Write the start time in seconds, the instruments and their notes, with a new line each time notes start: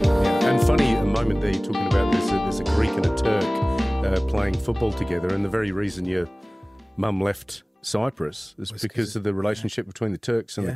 Already playing: tine electric piano A#3 D4 A4
0.00 tine electric piano G3 A#3, kick, closed hi-hat
0.04 sub bass G1, tine electric piano D4 A#4
0.25 clean electric guitar G4, closed hi-hat
0.41 clean electric guitar F4, snare, closed hi-hat
0.62 sub bass G1, kick
0.78 clean electric guitar G4, snare, closed hi-hat
1.16 closed hi-hat
1.53 closed hi-hat
1.75 clean electric guitar G4
1.91 tine electric piano G3 A#3 D4 A4, clean electric guitar F4, kick, closed hi-hat
2.13 snare
2.28 sub bass D1, clean electric guitar G4, closed hi-hat
2.66 sub bass D2, tine electric piano G3 A#3 D4 A#4, open hi-hat
2.88 snare
3.02 sub bass C2, tine electric piano G3 C4, kick, closed hi-hat
3.07 tine electric piano E4 A#4
3.25 clean electric guitar G4
3.41 clean electric guitar E4, snare, closed hi-hat
3.62 sub bass C2, kick
3.78 clean electric guitar G4, snare, closed hi-hat
4.16 closed hi-hat
4.37 snare
4.54 kick, closed hi-hat
4.76 clean electric guitar G4
4.90 tine electric piano G3 C4, clean electric guitar E4, closed hi-hat
4.94 tine electric piano E4 A#4
5.29 sub bass G1, clean electric guitar G4, snare, closed hi-hat
5.68 closed hi-hat
5.89 snare
6.01 sub bass C2, tine electric piano G3 C4, kick, closed hi-hat
6.06 tine electric piano E4 C5
6.25 clean electric guitar G4, closed hi-hat
6.43 clean electric guitar E4, snare, closed hi-hat
6.63 sub bass C2, kick
6.79 clean electric guitar G4, snare, closed hi-hat
7.16 closed hi-hat
7.54 closed hi-hat
7.76 clean electric guitar G4
7.91 tine electric piano G3 C4 E4 A#4, clean electric guitar E4, kick, closed hi-hat
8.12 snare
8.28 sub bass G1, clean electric guitar G4, closed hi-hat
8.66 sub bass G1, tine electric piano G3 C4 E4 C5, open hi-hat
8.88 snare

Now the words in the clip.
Yeah, and funny a moment there. You're talking about there's a, there's a Greek and a Turk uh, playing football together, and the very reason your mum left Cyprus is because 'cause of the relationship between the Turks and Yeah, the